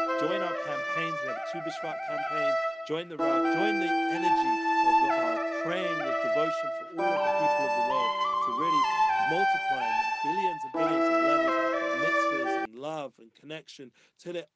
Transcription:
Already playing: E3 C5 E5
0.08 C5
0.55 D5
1.28 E5
1.36 G5
1.44 E5
1.53 G5
1.60 E5
1.71 G5
1.77 E5
1.84 G5
1.93 E5
1.99 G5
2.08 E5
2.17 G5
2.23 E5
2.27 E5
3.19 E3 E5
3.43 G5
4.15 A5
4.38 A5
5.10 E5
5.37 D5
5.43 E5
5.52 D5
5.61 E5
5.68 D5
5.77 E5
5.82 D5
6.00 E5 G5
6.09 E5
6.98 G3 G5
7.03 G5
7.17 A5 C6
7.28 A5
7.91 C6
7.99 C6
8.20 C6
8.25 D6
8.34 C6
8.42 D6
8.49 C6
8.58 C6 D6
8.67 C6
8.84 A5
8.91 A5
9.09 G5
9.16 G5
9.81 A5
10.74 E3 E5
10.80 E5
10.87 E5 G5
10.92 E5
11.48 C5
11.73 D5
12.45 G4 G5

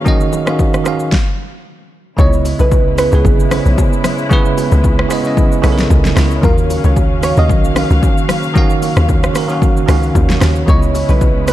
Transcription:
Already playing: D#3 F#3 A#3 C#4 F#4 G#4 F5
0.04 D#3 C#4 F#4 D#5, kick, low conga, shaker
0.20 shaker
0.33 high bongo, low bongo, shaker
0.45 D#3 C#4 F#4 F5, cross-stick, low bongo, shaker
0.59 kick, high bongo, shaker
0.74 cross-stick, shaker
0.84 D#3 C#4 F#4 F5, cross-stick, shaker
1.00 shaker
1.12 kick, snare
2.17 C#2 C#3 G#3 B3 C#4 D#4 E4 C#5 D#5, kick, low conga, shaker
2.26 E4
2.33 shaker
2.45 open hi-hat, high bongo, shaker
2.59 B1 B4, low bongo, shaker
2.71 kick, high bongo, shaker
2.86 C#2
2.96 C#3 B3 E4 B4, cross-stick, open hi-hat, shaker
3.11 C#2 C#3 B3 E4 G#4 B4, shaker
3.24 G#1, kick, low conga, shaker
3.40 shaker
3.49 C#3 B3 E4 C5, cross-stick, open hi-hat, low bongo, shaker
3.60 C#5
3.66 B1, shaker
3.78 kick, high bongo, shaker
3.93 shaker
4.04 cross-stick, open hi-hat, low conga, shaker
4.18 shaker
4.29 C#3 B3 E4 B4, kick, low conga, shaker
4.45 shaker
4.57 open hi-hat, high bongo, shaker
4.72 C#2, low bongo, shaker
4.84 kick, high bongo, shaker
4.99 cross-stick
5.09 C#3 B3 E4 D#5, cross-stick, open hi-hat, shaker
5.23 C#3 B3 E4 D#5, shaker
5.37 kick, low conga, shaker
5.52 shaker
5.62 B1 C#3 B3 E4 A4, cross-stick, open hi-hat, low bongo, shaker
5.72 A#4
5.78 snare, shaker
5.90 C#2, kick, high bongo, shaker
6.05 snare, shaker
6.15 C#2 C#3 B3 E4 G#4, cross-stick, snare, open hi-hat, low conga, shaker
6.31 shaker
6.41 D#2 D#3 F#3 A#3 C#4 F4 A#4 F5, kick, low conga, shaker
6.50 F#4
6.58 shaker
6.70 open hi-hat, high bongo, shaker
6.84 C#2 C#5, low bongo, shaker
6.96 kick, high bongo, shaker
7.11 D#2
7.21 D#3 C#4 F#4 C#5 F5, cross-stick, open hi-hat, shaker
7.36 D#2 D#3 C#4 F#4 D#5 F5, shaker
7.49 B1, kick, low conga, shaker
7.64 shaker
7.74 D#3 C#4 F#4 F5, cross-stick, open hi-hat, low bongo, shaker
7.91 C#2, shaker
8.03 kick, high bongo, shaker
8.18 shaker
8.29 cross-stick, open hi-hat, low conga, shaker
8.43 shaker
8.54 D#3 C#4 F#4 F5, kick, low conga, shaker
8.70 shaker
8.82 open hi-hat, high bongo, shaker
8.96 D#2, cross-stick, low bongo, shaker
9.09 kick, high bongo, shaker
9.23 cross-stick, shaker
9.33 D#3 C#4 F#4, cross-stick, open hi-hat, shaker
9.37 A#4
9.48 D#3 C#4 F#4 F5, shaker
9.62 kick, low conga, shaker
9.77 shaker
9.86 C#2 D#3 C#4 F#4 F5, cross-stick, open hi-hat, low bongo, shaker
10.03 shaker
10.15 D#2, kick, high bongo, shaker
10.30 snare, shaker
10.39 D#2 D#3 C#4 F#4 C#5, cross-stick, snare, open hi-hat, low conga, shaker
10.56 shaker
10.66 C#2 C#3 G#3 B3 C#4 E4 C#5 D#5, kick, low conga, shaker
10.83 shaker
10.95 open hi-hat, high bongo, shaker
11.09 B1 B4, low bongo, shaker
11.21 kick, high bongo, shaker
11.36 C#2
11.46 C#3 B3 E4 B4, cross-stick, open hi-hat, shaker

